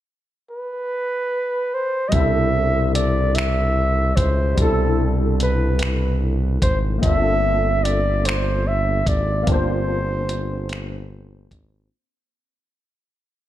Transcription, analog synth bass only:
2.14 C2
4.18 C#2
4.59 C2
6.63 G#1
7.03 G1
9.08 G#1
9.48 G1
11.52 G#1

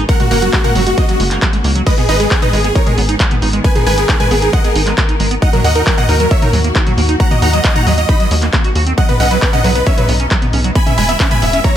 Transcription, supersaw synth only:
0.09 A#4 F#5
0.20 F#4
0.31 A#4 F#5
0.42 F#4
0.53 F#4
0.64 A#4 F#5
0.76 F#4
0.86 F#4
0.98 F#4 D#5
1.09 F#4
1.86 B4 D#5
1.98 G#4
2.09 B4 D#5
2.20 G#4
2.31 G#4
2.42 B4 D#5
2.53 G#4
2.64 G#4
2.76 A#4 C#5
2.87 G#4
3.65 B4 G#5
3.76 G#4
3.87 B4 G#5
3.98 G#4
4.09 G#4
4.20 B4 G#5
4.31 G#4
4.42 G#4
4.53 D#5 F#5
4.64 G#4
5.42 D#5 F#5
5.53 A#4
5.64 D#5 F#5
5.76 A#4
5.87 A#4
5.98 D#5 F#5
6.09 A#4
6.20 A#4
6.31 C#5 E5
6.42 A#4
7.20 F#5 A#5
7.31 D#5
7.42 F#5 A#5
7.53 D#5
7.65 D#5
7.76 F#5 A#5
7.87 D#5
7.98 D#5
8.09 D#5 B5
8.20 D#5
8.98 D#5 F#5
9.09 B4
9.20 D#5 F#5
9.31 B4
9.42 B4
9.53 D#5 F#5
9.64 B4
9.75 B4
9.86 C#5 E5
9.98 B4
10.76 G#5 B5
10.87 E5
10.98 G#5 B5
11.09 E5
11.20 E5
11.31 G#5 B5
11.42 E5
11.53 E5
11.64 C#5 A#5

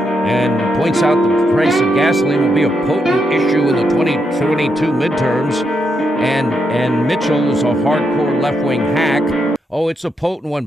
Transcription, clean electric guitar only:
0.05 G3 A#3 D#4
0.41 G3 A#3 D#4
0.57 C3 G3 A#3 D#4
0.92 C3 G3 A#3 D#4
1.28 C3 G3 A#3 D#4
1.46 G3 A#3 D#4
1.63 G2 D3 F3 B3 D4
2.33 G2 D3 F3 B3 D4
2.68 D3 F3 B3 D4
2.85 F3 B3 D4
3.20 F3 B3 D4
3.37 D3 F3 B3 D4
3.72 G2 D3 F3 B3 D4
4.06 D3 F3 B3 D4
4.23 F3 B3 D4
4.41 F2 C3 D#3 A3 D#4
5.11 F2 C3 D#3 A3 D#4
5.46 C3 D#3 A3 D#4
5.64 D#3 A3 D#4
5.99 D#3 A3 D#4
6.15 C3 D#3 A3 D#4
6.50 F2 C3 D#3 A3 D#4
6.86 C3 D#3 A3 D#4
7.04 D#3 A3 D#4
7.21 A#2 F3 A3 D4
7.91 A#2 F3 A3 D4
8.26 A#2 F3 A3 D4
8.43 F3 A3 D4
8.78 F3 A3 D4
8.95 A#2 F3 A3 D4
9.30 A#2 F3 A3 D4

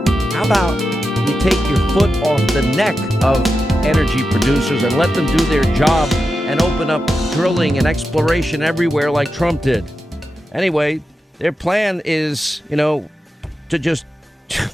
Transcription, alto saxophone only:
0.07 G4
0.31 A4
0.56 A#4
0.81 A4
1.05 G4
1.53 G4
2.02 F4
2.27 A4
3.95 G4
4.44 A#4
4.69 A4
4.93 G4
5.65 F4

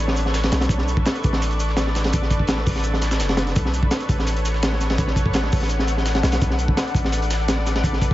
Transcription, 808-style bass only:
Already playing: A1
0.52 B1
0.69 B1
1.24 A1
2.67 A1
3.20 F#1
3.56 B1
4.09 A1
5.53 A1
6.24 B1
6.42 B1
6.95 A1

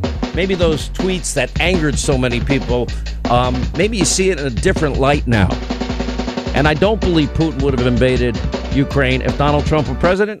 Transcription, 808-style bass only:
0.05 C#2
0.15 F#1
0.62 F#1
0.80 F#1
1.74 F#1
2.31 F#1
2.87 A1
3.25 E1
3.44 C2
3.63 A1
3.82 A1
4.76 A1
5.33 A1
5.89 A1
6.46 A1
6.65 B1
6.84 B1
7.78 B1
8.35 B1
8.91 B1
9.29 F#1
9.48 D2
9.66 B1
9.85 B1

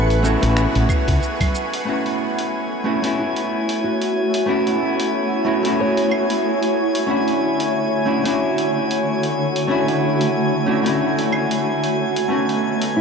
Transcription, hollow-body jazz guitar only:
Already playing: A3 B3 C#4 E4 F#4
0.23 A3 B3 C#4 E4 F#4
0.41 A3 B3 C#4 E4
0.45 F#4
1.85 A3 B3 C#4 E4 F#4
2.84 A3 B3 C#4 E4 F#4
3.02 A3 B3 C#4 E4
3.06 F#4
4.46 A3 B3 C#4 E4 F#4
5.45 A3 B3 C#4 E4 F#4
5.63 A3 B3 C#4 E4
5.67 F#4
7.07 A3 C#4 D4 E4 F#4
8.05 A3 C#4 D4 E4 F#4
8.24 A3 C#4 D4 E4
8.28 F#4
9.67 A3 C#4 D4 E4 F#4
10.66 A3 C#4 D4 E4 F#4
10.84 A3 C#4 D4 E4
10.88 F#4
12.28 A3 B3 C#4 D#4 F#4

